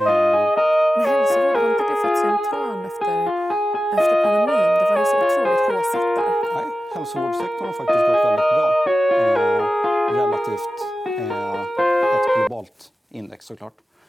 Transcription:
0.06 0.32 F4 loud
0.06 0.53 D#5 loud
0.33 0.57 G#4 medium
0.57 1.03 A#4 medium
0.57 1.07 D#5 loud
1.05 1.31 G#4 medium
1.05 1.57 C#5 loud
1.30 1.54 F4 medium
1.55 1.79 G#4 medium
1.55 1.81 A#4 medium
1.79 2.77 G#4 medium
1.79 2.03 A#4 medium
2.04 2.28 F4 medium
2.29 2.52 G#4 medium
2.53 2.98 A#4 medium
3.01 3.25 G#4 loud
3.26 3.50 F4 medium
3.50 3.74 G#4 medium
3.75 3.99 G#4 medium
3.98 4.24 F4 loud
3.98 4.44 D#5 loud
4.24 4.48 G#4 medium
4.47 4.93 A#4 medium
4.47 4.98 D#5 loud
4.96 5.21 G#4 medium
4.96 5.47 C#5 loud
5.21 5.45 F4 medium
5.45 5.69 G#4 loud
5.45 5.72 C5 medium
5.70 5.94 A#4 medium
5.70 6.67 A#4 medium
5.94 6.18 F4 medium
6.18 6.42 G#4 medium
6.43 6.91 A#4 medium
6.91 7.15 G#4 medium
7.16 7.40 F4 medium
7.40 7.63 A#4 medium
7.64 7.89 A#4 medium
7.88 8.13 F4 medium
7.88 8.34 D#5 loud
8.14 8.37 G#4 medium
8.37 8.83 A#4 medium
8.37 8.88 D#5 loud
8.87 9.10 F#4 medium
8.87 9.38 C#5 loud
9.11 9.35 F4 medium
9.35 9.59 G#4 loud
9.35 9.61 A#4 medium
9.59 10.57 G#4 medium
9.59 9.84 A#4 medium
9.84 10.08 F4 medium
10.08 10.32 G#4 medium
10.32 10.81 A#4 medium
10.81 11.05 G#4 medium
11.06 11.30 F#4 medium
11.30 11.53 A#4 medium
11.54 11.78 A#4 medium
11.78 12.03 F4 loud
11.78 12.23 C5 loud
12.03 12.27 G#4 medium
12.27 12.48 A#4 medium
12.27 12.48 C5 loud

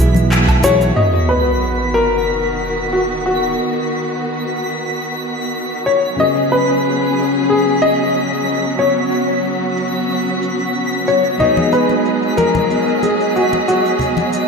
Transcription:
0.00 0.91 B1 loud
0.00 0.60 E3 medium
0.00 0.92 G#3 medium
0.00 0.92 B3 medium
0.00 0.60 E4 medium
0.00 0.61 F#4 medium
0.00 0.61 G#4 medium
0.00 0.27 B4 loud
0.00 0.61 E5 medium
0.00 0.97 B6 medium
0.14 muted conga soft
0.14 high conga medium
0.14 cabasa soft
0.32 clap medium
0.32 cabasa soft
0.48 kick loud
0.48 cabasa soft
0.48 low woodblock medium
0.63 0.92 E3 medium
0.63 0.92 E4 medium
0.63 0.93 F#4 medium
0.63 0.93 G#4 medium
0.63 0.98 C#5 loud
0.63 0.94 F#5 loud
0.63 kick medium
0.63 muted conga medium
0.63 cabasa medium
0.81 cabasa soft
0.94 6.14 D#3 medium
0.94 6.13 B3 medium
0.94 6.14 B3 medium
0.94 6.14 F#4 medium
0.94 6.15 C#5 medium
0.94 1.30 D#5 medium
0.94 sub drop medium
0.94 cabasa soft
0.98 6.16 D#5 medium
0.98 14.48 B6 medium
1.14 cabasa soft
1.29 1.96 B4 medium
1.29 cabasa medium
1.46 cabasa soft
1.61 cabasa soft
1.94 2.88 A#4 loud
2.93 3.00 F#4 medium
3.26 4.52 F#4 medium
5.21 cabasa medium
5.86 6.16 C#5 medium
6.16 11.35 C#3 medium
6.16 11.36 F#3 medium
6.16 14.48 B3 medium
6.16 11.36 C#4 medium
6.16 11.36 F#4 medium
6.16 8.77 G#4 medium
6.16 6.27 D#5 medium
6.20 11.37 B4 medium
6.20 11.38 D#5 medium
6.51 7.52 B4 medium
6.51 cabasa medium
7.16 cabasa medium
7.50 7.80 G#4 medium
7.50 cabasa soft
7.82 8.82 D#5 loud
7.82 cabasa medium
8.15 cabasa soft
8.47 cabasa medium
8.64 cabasa soft
8.79 11.38 F#4 medium
8.79 11.06 C#5 medium
8.79 cabasa soft
8.97 cabasa soft
9.12 cabasa medium
9.29 cabasa soft
9.45 cabasa soft
9.62 cabasa soft
9.77 cabasa medium
9.95 cabasa soft
10.10 cabasa soft
10.27 cabasa soft
10.43 cabasa medium
10.59 cabasa soft
10.75 cabasa soft
10.92 cabasa soft
11.07 11.41 C#5 medium
11.07 cabasa medium
11.25 cabasa soft
11.38 14.48 F#3 medium
11.38 14.48 G#3 medium
11.38 14.48 D#4 medium
11.38 14.48 F#4 medium
11.38 14.48 G#4 medium
11.38 14.48 D#5 medium
11.38 11.70 D#5 medium
11.38 low conga medium
11.38 cabasa soft
11.42 14.48 B3 medium
11.42 14.48 G#4 medium
11.57 high conga medium
11.57 cabasa soft
11.72 12.34 B4 medium
11.72 cabasa medium
11.89 muted conga soft
11.89 cabasa soft
12.05 cabasa soft
12.22 cabasa soft
12.37 13.05 A#4 medium
12.37 muted conga medium
12.37 high conga medium
12.37 cabasa medium
12.55 high conga medium
12.55 low conga medium
12.55 cabasa soft
12.70 cabasa soft
12.88 cabasa soft
13.03 13.33 G#4 medium
13.03 muted conga soft
13.03 cabasa medium
13.21 cabasa soft
13.36 13.67 F#4 medium
13.36 cabasa soft
13.53 muted conga medium
13.53 cabasa soft
13.68 14.48 F#4 medium
13.68 cabasa medium
13.86 cabasa soft
13.99 low conga medium
13.99 cabasa soft
14.17 muted conga soft
14.17 high conga medium
14.17 cabasa soft
14.33 cabasa medium

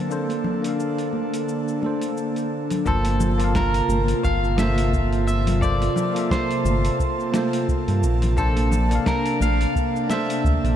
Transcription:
0.00 2.82 D3 medium
0.00 0.09 A#3 medium
0.00 2.82 A#3 medium
0.00 0.11 D4 medium
0.00 0.12 A4 medium
0.00 2.82 A4 medium
0.00 0.12 C5 medium
0.00 2.88 A5 medium
0.09 0.59 A#3 medium
0.09 0.60 D4 medium
0.09 2.83 D4 medium
0.09 0.60 A4 medium
0.09 0.61 C5 medium
0.09 shaker medium
0.29 open hi-hat soft
0.29 muted conga soft
0.29 shaker soft
0.44 low conga medium
0.62 1.78 A#3 medium
0.62 1.79 D4 medium
0.62 open hi-hat soft
0.62 shaker medium
0.67 1.80 A4 medium
0.67 1.81 F5 medium
0.80 shaker medium
0.98 open hi-hat soft
0.98 shaker soft
1.13 high conga medium
1.34 open hi-hat soft
1.34 shaker medium
1.49 shaker soft
1.68 shaker soft
1.80 2.81 A#3 medium
1.80 2.82 D4 medium
1.80 2.83 A4 medium
1.80 muted conga soft
1.80 high conga medium
1.86 2.84 C5 medium
2.02 open hi-hat soft
2.02 shaker medium
2.17 shaker medium
2.36 open hi-hat soft
2.36 shaker soft
2.70 open hi-hat soft
2.70 low conga medium
2.70 shaker medium
2.86 3.82 G1 loud
2.86 8.34 C3 medium
2.86 3.35 A#3 medium
2.86 10.76 A#3 medium
2.86 8.34 F4 loud
2.86 3.35 F4 medium
2.86 3.36 A4 medium
2.86 3.56 A4 medium
2.86 3.36 C5 loud
2.86 10.76 A5 medium
2.86 kick loud
2.86 shaker soft
3.05 open hi-hat soft
3.05 muted conga soft
3.05 shaker soft
3.20 low conga loud
3.20 shaker medium
3.38 4.54 A#3 medium
3.38 4.55 F4 medium
3.38 4.56 A5 medium
3.38 open hi-hat medium
3.38 shaker soft
3.44 4.57 F5 medium
3.55 4.20 A#4 loud
3.55 kick loud
3.55 snare medium
3.55 shaker soft
3.74 open hi-hat soft
3.74 shaker soft
3.88 4.14 G1 loud
3.88 high conga medium
3.88 shaker medium
4.08 open hi-hat medium
4.08 shaker soft
4.24 5.89 G1 loud
4.24 4.59 F5 loud
4.24 kick loud
4.24 shaker soft
4.44 shaker soft
4.56 5.57 A#3 medium
4.56 5.58 F4 medium
4.56 5.26 E5 loud
4.56 snare medium
4.56 high conga medium
4.56 shaker medium
4.60 5.59 A4 medium
4.60 5.60 C5 medium
4.78 open hi-hat medium
4.78 shaker soft
4.93 kick loud
4.93 shaker soft
5.13 open hi-hat soft
5.13 shaker soft
5.28 5.62 E5 medium
5.28 shaker medium
5.47 open hi-hat medium
5.47 low conga medium
5.47 shaker soft
5.61 6.11 A#3 medium
5.61 6.11 F4 medium
5.61 6.12 A4 medium
5.61 6.12 C5 medium
5.61 6.33 D5 loud
5.61 kick loud
5.61 shaker soft
5.80 open hi-hat soft
5.80 muted conga soft
5.80 shaker soft
5.96 low conga loud
5.96 shaker medium
6.13 7.29 A#3 medium
6.13 7.30 F4 medium
6.13 7.31 A4 medium
6.13 open hi-hat medium
6.13 shaker soft
6.19 7.32 E5 medium
6.31 7.31 C5 medium
6.31 kick loud
6.31 snare medium
6.31 shaker soft
6.51 open hi-hat soft
6.51 shaker soft
6.65 6.90 G1 loud
6.65 high conga medium
6.65 shaker medium
6.85 open hi-hat medium
6.85 shaker soft
7.00 kick loud
7.00 shaker medium
7.20 shaker soft
7.32 8.33 A#3 medium
7.32 8.34 F4 medium
7.32 snare medium
7.32 muted conga soft
7.32 high conga medium
7.32 shaker medium
7.36 8.35 A4 medium
7.36 8.36 C5 medium
7.53 open hi-hat medium
7.53 shaker soft
7.69 kick loud
7.69 shaker soft
7.88 8.04 G2 medium
7.88 open hi-hat soft
7.88 shaker soft
8.03 8.99 A#1 medium
8.03 shaker medium
8.22 open hi-hat medium
8.22 low conga medium
8.22 shaker soft
8.36 10.76 C3 medium
8.36 8.86 A#3 medium
8.36 10.76 D4 loud
8.36 8.87 D4 medium
8.36 9.03 A4 medium
8.36 8.88 A4 medium
8.36 8.88 C5 loud
8.36 kick loud
8.36 shaker soft
8.56 open hi-hat soft
8.56 muted conga medium
8.56 shaker soft
8.71 low conga loud
8.71 shaker medium
8.89 10.05 A#3 medium
8.89 10.06 D4 medium
8.89 10.07 A5 medium
8.89 open hi-hat medium
8.89 shaker soft
8.95 10.08 F5 medium
9.06 9.39 A#4 loud
9.06 kick loud
9.06 snare medium
9.06 shaker soft
9.26 open hi-hat soft
9.26 shaker soft
9.40 9.66 A#1 loud
9.40 10.10 F5 loud
9.40 high conga medium
9.40 shaker medium
9.61 open hi-hat medium
9.61 shaker soft
9.76 kick loud
9.76 shaker soft
9.96 shaker soft
10.08 10.76 A#3 medium
10.08 10.76 D4 medium
10.08 10.76 E5 loud
10.08 snare medium
10.08 high conga medium
10.08 shaker medium
10.12 10.76 A4 medium
10.12 10.76 C5 medium
10.30 open hi-hat medium
10.30 shaker soft
10.44 10.58 D2 loud
10.44 kick loud
10.44 shaker soft
10.64 10.76 A#1 loud
10.64 open hi-hat soft
10.64 shaker soft

